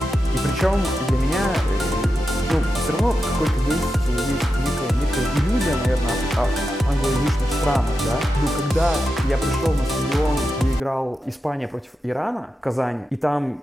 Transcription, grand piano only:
0, 0, Header, 1, 2, 480
1, 0, Start_track
1, 0, Key_signature, 0, "major"
1, 0, Tempo, 476190
1, 1095, Time_signature, 4, 2, 24, 8
1, 10885, End_track
2, 0, Start_track
2, 0, Title_t, "Grand piano"
2, 0, Program_c, 0, 0
2, 16, Note_on_c, 0, 84, 100
2, 106, Note_off_c, 0, 84, 0
2, 136, Note_on_c, 0, 88, 91
2, 346, Note_off_c, 0, 88, 0
2, 376, Note_on_c, 0, 88, 102
2, 706, Note_off_c, 0, 88, 0
2, 735, Note_on_c, 0, 88, 99
2, 826, Note_off_c, 0, 88, 0
2, 855, Note_on_c, 0, 86, 89
2, 1066, Note_off_c, 0, 86, 0
2, 1096, Note_on_c, 0, 84, 93
2, 1306, Note_off_c, 0, 84, 0
2, 1335, Note_on_c, 0, 86, 101
2, 1437, Note_off_c, 0, 86, 0
2, 1455, Note_on_c, 0, 84, 88
2, 1546, Note_off_c, 0, 84, 0
2, 1575, Note_on_c, 0, 84, 97
2, 1786, Note_off_c, 0, 84, 0
2, 1815, Note_on_c, 0, 89, 99
2, 1906, Note_off_c, 0, 89, 0
2, 1936, Note_on_c, 0, 84, 103
2, 2026, Note_off_c, 0, 84, 0
2, 2056, Note_on_c, 0, 89, 95
2, 2266, Note_off_c, 0, 89, 0
2, 2295, Note_on_c, 0, 89, 99
2, 2626, Note_off_c, 0, 89, 0
2, 2654, Note_on_c, 0, 89, 103
2, 2745, Note_off_c, 0, 89, 0
2, 2774, Note_on_c, 0, 86, 88
2, 2985, Note_off_c, 0, 86, 0
2, 3014, Note_on_c, 0, 84, 93
2, 3225, Note_off_c, 0, 84, 0
2, 3254, Note_on_c, 0, 86, 104
2, 3356, Note_off_c, 0, 86, 0
2, 3374, Note_on_c, 0, 84, 88
2, 3466, Note_off_c, 0, 84, 0
2, 3495, Note_on_c, 0, 84, 97
2, 3706, Note_off_c, 0, 84, 0
2, 3735, Note_on_c, 0, 89, 101
2, 3826, Note_off_c, 0, 89, 0
2, 3856, Note_on_c, 0, 84, 98
2, 3946, Note_off_c, 0, 84, 0
2, 3976, Note_on_c, 0, 89, 93
2, 4186, Note_off_c, 0, 89, 0
2, 4216, Note_on_c, 0, 89, 100
2, 4546, Note_off_c, 0, 89, 0
2, 4575, Note_on_c, 0, 89, 102
2, 4666, Note_off_c, 0, 89, 0
2, 4695, Note_on_c, 0, 86, 89
2, 4906, Note_off_c, 0, 86, 0
2, 4934, Note_on_c, 0, 88, 95
2, 5146, Note_off_c, 0, 88, 0
2, 5175, Note_on_c, 0, 91, 101
2, 5277, Note_off_c, 0, 91, 0
2, 5295, Note_on_c, 0, 88, 94
2, 5386, Note_off_c, 0, 88, 0
2, 5655, Note_on_c, 0, 93, 99
2, 5746, Note_off_c, 0, 93, 0
2, 5775, Note_on_c, 0, 88, 100
2, 5866, Note_off_c, 0, 88, 0
2, 5895, Note_on_c, 0, 93, 92
2, 6106, Note_off_c, 0, 93, 0
2, 6135, Note_on_c, 0, 93, 106
2, 6466, Note_off_c, 0, 93, 0
2, 6495, Note_on_c, 0, 93, 102
2, 6586, Note_off_c, 0, 93, 0
2, 6615, Note_on_c, 0, 91, 90
2, 6826, Note_off_c, 0, 91, 0
2, 6854, Note_on_c, 0, 83, 97
2, 7065, Note_off_c, 0, 83, 0
2, 7095, Note_on_c, 0, 86, 104
2, 7197, Note_off_c, 0, 86, 0
2, 7215, Note_on_c, 0, 83, 90
2, 7306, Note_off_c, 0, 83, 0
2, 7335, Note_on_c, 0, 83, 97
2, 7546, Note_off_c, 0, 83, 0
2, 7575, Note_on_c, 0, 88, 99
2, 7666, Note_off_c, 0, 88, 0
2, 7696, Note_on_c, 0, 83, 102
2, 7786, Note_off_c, 0, 83, 0
2, 7816, Note_on_c, 0, 88, 93
2, 8026, Note_off_c, 0, 88, 0
2, 8056, Note_on_c, 0, 86, 101
2, 8386, Note_off_c, 0, 86, 0
2, 8415, Note_on_c, 0, 81, 104
2, 8506, Note_off_c, 0, 81, 0
2, 8535, Note_on_c, 0, 86, 98
2, 8709, Note_off_c, 0, 86, 0
2, 8775, Note_on_c, 0, 84, 90
2, 8986, Note_off_c, 0, 84, 0
2, 9014, Note_on_c, 0, 86, 103
2, 9116, Note_off_c, 0, 86, 0
2, 9134, Note_on_c, 0, 84, 89
2, 9225, Note_off_c, 0, 84, 0
2, 9493, Note_on_c, 0, 88, 101
2, 9585, Note_off_c, 0, 88, 0
2, 9614, Note_on_c, 0, 84, 103
2, 9706, Note_off_c, 0, 84, 0
2, 9734, Note_on_c, 0, 88, 91
2, 9945, Note_off_c, 0, 88, 0
2, 9974, Note_on_c, 0, 86, 98
2, 10305, Note_off_c, 0, 86, 0
2, 10334, Note_on_c, 0, 81, 102
2, 10425, Note_off_c, 0, 81, 0
2, 10454, Note_on_c, 0, 86, 96
2, 10628, Note_off_c, 0, 86, 0
2, 10694, Note_on_c, 0, 84, 93
2, 10885, Note_off_c, 0, 84, 0
2, 10885, End_track
0, 0, End_of_file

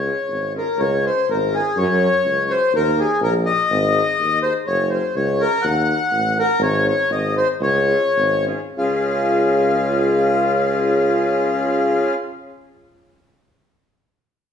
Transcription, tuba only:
0, 0, Header, 1, 2, 480
1, 0, Start_track
1, 0, Key_signature, -5, "major"
1, 0, Tempo, 485044
1, 781, Time_signature, 2, 2, 24, 8
1, 6529, Tempo, 501672
1, 7489, Tempo, 559180
1, 7969, Tempo, 621118
1, 8449, Tempo, 655022
1, 12657, End_track
2, 0, Start_track
2, 0, Title_t, "Tuba"
2, 0, Program_c, 0, 58
2, 0, Note_on_c, 0, 37, 93
2, 122, Note_off_c, 0, 37, 0
2, 279, Note_on_c, 0, 32, 67
2, 601, Note_off_c, 0, 32, 0
2, 768, Note_on_c, 0, 37, 108
2, 1088, Note_off_c, 0, 37, 0
2, 1269, Note_on_c, 0, 32, 97
2, 1582, Note_off_c, 0, 32, 0
2, 1747, Note_on_c, 0, 42, 126
2, 2057, Note_off_c, 0, 42, 0
2, 2226, Note_on_c, 0, 37, 88
2, 2533, Note_off_c, 0, 37, 0
2, 2704, Note_on_c, 0, 39, 115
2, 3010, Note_off_c, 0, 39, 0
2, 3174, Note_on_c, 0, 34, 117
2, 3484, Note_off_c, 0, 34, 0
2, 3661, Note_on_c, 0, 32, 118
2, 3971, Note_off_c, 0, 32, 0
2, 4144, Note_on_c, 0, 39, 85
2, 4456, Note_off_c, 0, 39, 0
2, 4623, Note_on_c, 0, 30, 96
2, 4936, Note_off_c, 0, 30, 0
2, 5104, Note_on_c, 0, 37, 109
2, 5415, Note_off_c, 0, 37, 0
2, 5582, Note_on_c, 0, 39, 112
2, 5891, Note_off_c, 0, 39, 0
2, 6050, Note_on_c, 0, 33, 100
2, 6361, Note_off_c, 0, 33, 0
2, 6522, Note_on_c, 0, 32, 127
2, 6829, Note_off_c, 0, 32, 0
2, 7003, Note_on_c, 0, 32, 102
2, 7321, Note_off_c, 0, 32, 0
2, 7493, Note_on_c, 0, 37, 120
2, 7804, Note_off_c, 0, 37, 0
2, 7974, Note_on_c, 0, 32, 96
2, 8285, Note_off_c, 0, 32, 0
2, 8453, Note_on_c, 0, 37, 104
2, 10918, Note_off_c, 0, 37, 0
2, 12657, End_track
0, 0, End_of_file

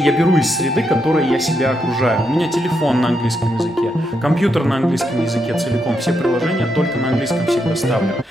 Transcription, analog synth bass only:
0, 0, Header, 1, 2, 480
1, 0, Start_track
1, 0, Tempo, 705882
1, 1486, Time_signature, 4, 2, 24, 8
1, 5595, End_track
2, 0, Start_track
2, 0, Title_t, "Analog synth bass"
2, 0, Program_c, 0, 38
2, 45, Note_on_c, 0, 65, 98
2, 111, Note_off_c, 0, 65, 0
2, 165, Note_on_c, 0, 52, 75
2, 230, Note_off_c, 0, 52, 0
2, 285, Note_on_c, 0, 46, 72
2, 383, Note_off_c, 0, 46, 0
2, 405, Note_on_c, 0, 53, 76
2, 470, Note_off_c, 0, 53, 0
2, 525, Note_on_c, 0, 46, 79
2, 591, Note_off_c, 0, 46, 0
2, 645, Note_on_c, 0, 46, 101
2, 685, Note_off_c, 0, 46, 0
2, 766, Note_on_c, 0, 53, 102
2, 863, Note_off_c, 0, 53, 0
2, 886, Note_on_c, 0, 65, 105
2, 951, Note_off_c, 0, 65, 0
2, 1006, Note_on_c, 0, 52, 83
2, 1071, Note_off_c, 0, 52, 0
2, 1126, Note_on_c, 0, 46, 77
2, 1223, Note_off_c, 0, 46, 0
2, 1245, Note_on_c, 0, 53, 78
2, 1311, Note_off_c, 0, 53, 0
2, 1365, Note_on_c, 0, 46, 77
2, 1430, Note_off_c, 0, 46, 0
2, 1485, Note_on_c, 0, 46, 99
2, 1524, Note_off_c, 0, 46, 0
2, 1606, Note_on_c, 0, 53, 97
2, 1703, Note_off_c, 0, 53, 0
2, 1725, Note_on_c, 0, 65, 93
2, 1791, Note_off_c, 0, 65, 0
2, 1846, Note_on_c, 0, 52, 81
2, 1911, Note_off_c, 0, 52, 0
2, 1966, Note_on_c, 0, 46, 83
2, 2063, Note_off_c, 0, 46, 0
2, 2086, Note_on_c, 0, 53, 74
2, 2151, Note_off_c, 0, 53, 0
2, 2205, Note_on_c, 0, 46, 76
2, 2271, Note_off_c, 0, 46, 0
2, 2326, Note_on_c, 0, 46, 107
2, 2365, Note_off_c, 0, 46, 0
2, 2445, Note_on_c, 0, 53, 97
2, 2543, Note_off_c, 0, 53, 0
2, 2566, Note_on_c, 0, 65, 95
2, 2631, Note_off_c, 0, 65, 0
2, 2687, Note_on_c, 0, 52, 75
2, 2751, Note_off_c, 0, 52, 0
2, 2806, Note_on_c, 0, 46, 78
2, 2904, Note_off_c, 0, 46, 0
2, 2926, Note_on_c, 0, 53, 80
2, 2991, Note_off_c, 0, 53, 0
2, 3046, Note_on_c, 0, 46, 79
2, 3111, Note_off_c, 0, 46, 0
2, 3165, Note_on_c, 0, 46, 106
2, 3204, Note_off_c, 0, 46, 0
2, 3285, Note_on_c, 0, 53, 104
2, 3383, Note_off_c, 0, 53, 0
2, 3405, Note_on_c, 0, 65, 99
2, 3471, Note_off_c, 0, 65, 0
2, 3525, Note_on_c, 0, 52, 77
2, 3591, Note_off_c, 0, 52, 0
2, 3646, Note_on_c, 0, 46, 74
2, 3743, Note_off_c, 0, 46, 0
2, 3766, Note_on_c, 0, 53, 76
2, 3831, Note_off_c, 0, 53, 0
2, 3886, Note_on_c, 0, 46, 82
2, 3951, Note_off_c, 0, 46, 0
2, 4006, Note_on_c, 0, 46, 100
2, 4045, Note_off_c, 0, 46, 0
2, 4126, Note_on_c, 0, 53, 99
2, 4223, Note_off_c, 0, 53, 0
2, 4246, Note_on_c, 0, 65, 99
2, 4311, Note_off_c, 0, 65, 0
2, 4365, Note_on_c, 0, 52, 78
2, 4431, Note_off_c, 0, 52, 0
2, 4485, Note_on_c, 0, 46, 79
2, 4583, Note_off_c, 0, 46, 0
2, 4605, Note_on_c, 0, 53, 77
2, 4670, Note_off_c, 0, 53, 0
2, 4726, Note_on_c, 0, 46, 80
2, 4791, Note_off_c, 0, 46, 0
2, 4846, Note_on_c, 0, 46, 101
2, 4885, Note_off_c, 0, 46, 0
2, 4966, Note_on_c, 0, 53, 107
2, 5063, Note_off_c, 0, 53, 0
2, 5087, Note_on_c, 0, 65, 100
2, 5151, Note_off_c, 0, 65, 0
2, 5207, Note_on_c, 0, 52, 77
2, 5271, Note_off_c, 0, 52, 0
2, 5327, Note_on_c, 0, 48, 78
2, 5424, Note_off_c, 0, 48, 0
2, 5447, Note_on_c, 0, 55, 74
2, 5512, Note_off_c, 0, 55, 0
2, 5568, Note_on_c, 0, 48, 76
2, 5595, Note_off_c, 0, 48, 0
2, 5595, End_track
0, 0, End_of_file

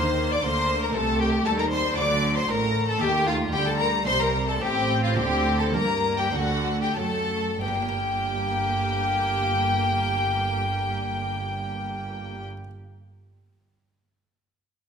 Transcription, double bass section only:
0, 0, Header, 1, 2, 480
1, 0, Start_track
1, 0, Key_signature, -2, "minor"
1, 0, Tempo, 517688
1, 880, Time_signature, 4, 2, 24, 8
1, 3769, Tempo, 551978
1, 4729, Tempo, 584795
1, 5689, Tempo, 637620
1, 6649, Tempo, 657174
1, 11958, End_track
2, 0, Start_track
2, 0, Title_t, "Double bass section"
2, 0, Program_c, 0, 48
2, 0, Note_on_c, 0, 39, 82
2, 401, Note_on_c, 0, 38, 75
2, 405, Note_off_c, 0, 39, 0
2, 868, Note_off_c, 0, 38, 0
2, 882, Note_on_c, 0, 36, 87
2, 1347, Note_off_c, 0, 36, 0
2, 1354, Note_on_c, 0, 39, 80
2, 1821, Note_off_c, 0, 39, 0
2, 1828, Note_on_c, 0, 38, 84
2, 2298, Note_off_c, 0, 38, 0
2, 2306, Note_on_c, 0, 33, 75
2, 2778, Note_off_c, 0, 33, 0
2, 2784, Note_on_c, 0, 39, 95
2, 3263, Note_off_c, 0, 39, 0
2, 3273, Note_on_c, 0, 38, 78
2, 3759, Note_off_c, 0, 38, 0
2, 3769, Note_on_c, 0, 36, 77
2, 4234, Note_off_c, 0, 36, 0
2, 4242, Note_on_c, 0, 33, 82
2, 4729, Note_off_c, 0, 33, 0
2, 4731, Note_on_c, 0, 38, 94
2, 5202, Note_off_c, 0, 38, 0
2, 5204, Note_on_c, 0, 43, 79
2, 5691, Note_off_c, 0, 43, 0
2, 5692, Note_on_c, 0, 38, 83
2, 6150, Note_off_c, 0, 38, 0
2, 6161, Note_on_c, 0, 42, 69
2, 6641, Note_off_c, 0, 42, 0
2, 6652, Note_on_c, 0, 31, 74
2, 10168, Note_off_c, 0, 31, 0
2, 11958, End_track
0, 0, End_of_file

